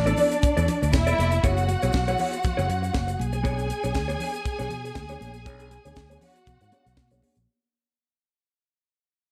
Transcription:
Already playing: fingered electric bass A1, string section D4 D5
0.06 clean electric guitar B3 E4 A4 D5, closed hi-hat, shaker
0.17 clean electric guitar B3 E4 A4 D5, open hi-hat, low conga, shaker
0.31 muted clean electric guitar stroke, closed hi-hat, shaker
0.42 muted clean electric guitar stroke, muted fingered electric bass stroke, kick, closed hi-hat, muted conga, shaker
0.57 fingered electric bass E2, clean electric guitar B3 E4 A4 D5, closed hi-hat, shaker
0.68 muted clean electric guitar stroke, closed hi-hat, low conga
0.82 fingered electric bass D2, muted clean electric guitar stroke, closed hi-hat, shaker
0.93 fingered electric bass E1, string section E4 E5, muted clean electric guitar stroke, kick, snare, high conga, shaker
1.07 clean electric guitar B3 E4 A4 D5, closed hi-hat, shaker
1.18 fingered electric bass F1, clean electric guitar B3 E4 A4 D5, closed hi-hat, high conga
1.31 muted clean electric guitar stroke, closed hi-hat, shaker
1.43 fingered electric bass F#1, clean electric guitar B3 E4 G#4 C#5, string section F#4 F#5, kick, closed hi-hat, muted conga, shaker
1.57 closed hi-hat, shaker
1.68 muted clean electric guitar stroke, closed hi-hat, muted conga, shaker
1.82 fingered electric bass B1, clean electric guitar B3 E4 G#4 C#5, closed hi-hat, shaker
1.92 fingered electric bass B1, muted clean electric guitar stroke, kick, snare, high conga, shaker
2.07 clean electric guitar B3 E4 G#4 C#5, closed hi-hat, shaker
2.18 clean electric guitar B3 E4 G#4 C#5, open hi-hat, low conga, shaker
2.33 muted clean electric guitar stroke, closed hi-hat, shaker
2.43 muted clean electric guitar stroke, kick, closed hi-hat, muted conga, low conga, shaker
2.57 fingered electric bass F#1, clean electric guitar B3 E4 G#4 C#5, closed hi-hat, shaker
2.68 fingered electric bass F#2, muted clean electric guitar stroke, closed hi-hat
2.82 muted clean electric guitar stroke, closed hi-hat, shaker
2.93 fingered electric bass F#1, muted clean electric guitar stroke, kick, snare, high conga, shaker
3.07 muted clean electric guitar stroke, closed hi-hat, shaker
3.19 fingered electric bass B1, string section G#4 G#5, closed hi-hat, high conga
3.33 muted clean electric guitar stroke, closed hi-hat, shaker
3.43 clean electric guitar B3 D4 G#4 C#5, kick, closed hi-hat, shaker
3.58 closed hi-hat, shaker
3.69 muted clean electric guitar stroke, closed hi-hat, muted conga, shaker
3.84 fingered electric bass B1, clean electric guitar B3 D4 G#4 C#5, closed hi-hat, shaker
3.95 fingered electric bass D2, muted clean electric guitar stroke, kick, snare, high conga, shaker
4.08 clean electric guitar B3 D4 G#4 C#5, closed hi-hat, shaker
4.19 clean electric guitar B3 D4 G#4 C#5, open hi-hat, low conga, shaker
4.34 muted clean electric guitar stroke, closed hi-hat, shaker
4.45 muted clean electric guitar stroke, kick, closed hi-hat, muted conga, shaker
4.59 fingered electric bass B1, clean electric guitar B3 D4 G#4 C#5, closed hi-hat, shaker
4.70 fingered electric bass B2, muted clean electric guitar stroke, closed hi-hat, low conga
4.85 muted clean electric guitar stroke, closed hi-hat, shaker
4.95 fingered electric bass D2, muted clean electric guitar stroke, kick, snare, high conga, shaker
5.09 clean electric guitar B3 D4 G#4 C#5, closed hi-hat, shaker
5.21 fingered electric bass A#1, clean electric guitar B3 D4 G#4 C#5, closed hi-hat, high conga
5.34 muted clean electric guitar stroke, closed hi-hat, shaker
5.46 fingered electric bass B1, clean electric guitar B3 D4 G#4 C#5, kick, closed hi-hat, muted conga, shaker
5.60 closed hi-hat, shaker
5.71 muted clean electric guitar stroke, closed hi-hat, muted conga, shaker
5.85 fingered electric bass D2, clean electric guitar B3 D4 G#4 C#5, closed hi-hat, shaker
5.96 fingered electric bass D2, muted clean electric guitar stroke, kick, snare, high conga, shaker
6.10 clean electric guitar B3 D4 G#4 C#5, closed hi-hat, shaker
6.21 clean electric guitar B3 D4 G#4 C#5, string section F#4 F#5, open hi-hat, low conga, shaker
6.36 muted clean electric guitar stroke, closed hi-hat, shaker
6.47 fingered electric bass B2, kick, closed hi-hat, muted conga, low conga, shaker
6.61 fingered electric bass G#2, muted clean electric guitar stroke, closed hi-hat, shaker
6.72 clean electric guitar B3 D4 G#4 C#5, closed hi-hat
6.86 fingered electric bass B1, muted clean electric guitar stroke, closed hi-hat, shaker
6.97 fingered electric bass B2, muted clean electric guitar stroke, kick, snare, high conga, shaker
7.11 fingered electric bass B1, clean electric guitar B3 D4 G#4 C#5, closed hi-hat, high conga, shaker
7.22 clean electric guitar B3 D4 G#4, open hi-hat, high conga
7.36 fingered electric bass A#1, muted clean electric guitar stroke, closed hi-hat, shaker

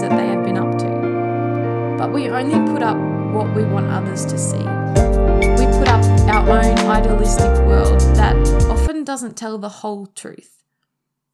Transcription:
Already playing: synth texture D4 D5, harp F4 A#4
0.10 analog synth pad A#2 C4 D4, nylon-string guitar A#3 F4 C5 D5 A5
0.42 harp A#4
1.03 harp F4
1.63 harp A#4
2.24 harp A#4
2.53 analog synth pad A2 D#3 G3 C4, nylon-string guitar A3 D#4 G4 C5 A5
2.84 harp G4
3.45 harp C5
4.06 harp C5
4.66 harp G4
4.95 sub bass G1, nylon-string guitar G3 A#3 G4 A4 F5, analog synth pad G3 A#3 F4 A5, synth texture D4 D5, kick, open hi-hat, shaker
5.13 shaker
5.27 harp F4
5.42 sub bass G1, claves, shaker
5.57 open hi-hat, shaker
5.72 open hi-hat, shaker
5.87 sub bass G2, harp A4, kick, clap
6.03 open hi-hat, shaker
6.18 kick, open hi-hat, shaker
6.33 sub bass G1, claves, shaker
6.46 nylon-string guitar G3 A#3 G4 A4 F5, harp A4
6.63 open hi-hat, shaker
6.78 clap, open hi-hat, shaker
6.94 sub bass D1, shaker
7.09 harp F4
7.25 shaker
7.37 sub bass C2, analog synth pad C3 A#3 D4, nylon-string guitar C4 G4 A#4 D5 F5, kick, open hi-hat, shaker
7.55 shaker
7.69 harp A#4
7.84 sub bass C2, shaker
8.00 open hi-hat, shaker
8.15 open hi-hat, shaker
8.30 sub bass G1, harp A#4
8.45 open hi-hat, shaker
8.60 kick, open hi-hat, shaker
8.75 sub bass C2, shaker

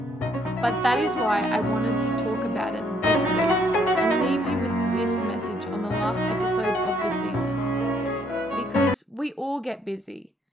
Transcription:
Already playing: grand piano F#2 B2 C#3 F#3 F#4, cello B3
0.21 grand piano B1, cello D#4, violin D#5
0.34 cello C#4, violin C#5
0.45 grand piano F#3, cello D#4, violin D#5
0.57 cello E4, violin E5
0.68 grand piano D#4, cello F#4, violin F#5
0.91 viola B3, cello G#4, grand piano B4, violin G#5
1.04 cello F#4, violin F#5
1.16 grand piano D#4, cello F#4, violin F#5
1.28 cello E4, violin E5
1.39 grand piano F#3, cello D#4, violin D#5
1.62 grand piano B1, cello C#4, violin C#5
1.87 grand piano G#3
2.11 grand piano E4
2.33 viola A#3, grand piano C#5
2.56 viola G#3, grand piano E4
2.79 viola F#3, grand piano G#3
3.03 grand piano A#1, cello D#4, violin D#5
3.15 cello C#4, violin C#5
3.25 grand piano F#3, cello D#4, violin D#5
3.38 cello E4, violin E5
3.49 grand piano F#4, cello F#4, violin F#5
3.74 cello G#4, grand piano C#5, violin G#5
3.86 cello F#4, violin F#5
3.97 cello E4, grand piano F#4, violin E5
4.10 cello D#4, violin D#5
4.21 grand piano F#3, cello C#4, violin C#5
4.45 grand piano F#2, viola A#3, cello A#3, violin A#4
4.52 cello B3
4.60 cello A#3
4.70 grand piano F#3
4.93 grand piano F#4
5.18 viola C#4, grand piano C#5
5.31 viola B3
5.42 viola C#4, grand piano F#4
5.57 viola D#4
5.67 grand piano F#3, viola E4
5.90 grand piano B1, cello D#4, viola F#4, violin D#5
6.03 cello C#4, violin C#5
6.15 grand piano F#3, cello D#4, violin D#5
6.28 cello E4, violin E5
6.39 grand piano F#4, cello F#4, violin F#5
6.63 cello G#4, grand piano D#5, violin G#5
6.75 cello F#4, violin F#5
6.87 grand piano F#4, cello F#4, violin F#5
6.99 cello E4, violin E5
7.10 grand piano F#3, cello D#4, violin D#5
7.34 grand piano B1, cello C#4, viola E4, violin C#5
7.57 grand piano G#3, viola G#4
7.80 grand piano E4, viola A#4
8.04 viola G#4, grand piano C#5
8.28 grand piano E4, viola B4
8.51 grand piano G#3, viola C#5
8.74 grand piano G2, cello C#4, viola B4, violin C#5
8.87 cello B3, violin B4

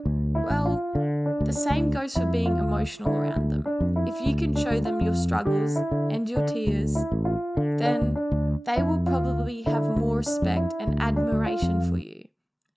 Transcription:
0.05 fretless electric bass D2
0.35 grand piano E4
0.50 fretless electric bass A1
0.66 grand piano F4
0.95 fretless electric bass D3
1.26 grand piano D4
1.40 fretless electric bass D2
1.55 grand piano D4
1.70 fretless electric bass D2
2.15 fretless electric bass F2, grand piano E4
2.46 grand piano F4
2.61 fretless electric bass D2
3.05 fretless electric bass D3, grand piano E4
3.36 fretless electric bass D2
3.66 grand piano D4
3.80 fretless electric bass F2
3.96 grand piano E4
4.26 fretless electric bass D2
4.55 grand piano D4
4.71 fretless electric bass D2
4.85 grand piano F4
5.01 fretless electric bass F2
5.45 fretless electric bass D3, grand piano G4
5.76 grand piano E4
5.91 fretless electric bass D3
6.36 fretless electric bass D3, grand piano D4
6.67 fretless electric bass D2
6.95 grand piano E4
7.12 fretless electric bass A1
7.25 grand piano F4
7.57 fretless electric bass D3
7.85 grand piano D4
8.02 fretless electric bass D2
8.15 grand piano D4
8.32 fretless electric bass D2
8.76 fretless electric bass F2, grand piano E4
9.06 grand piano F4
9.21 fretless electric bass D2
9.66 fretless electric bass D3, grand piano E4
9.96 fretless electric bass D2
10.26 grand piano D4
10.42 fretless electric bass F2
10.57 grand piano E4
10.87 fretless electric bass D2
11.16 grand piano D4
11.32 fretless electric bass D2
11.46 grand piano F4
11.62 fretless electric bass F2

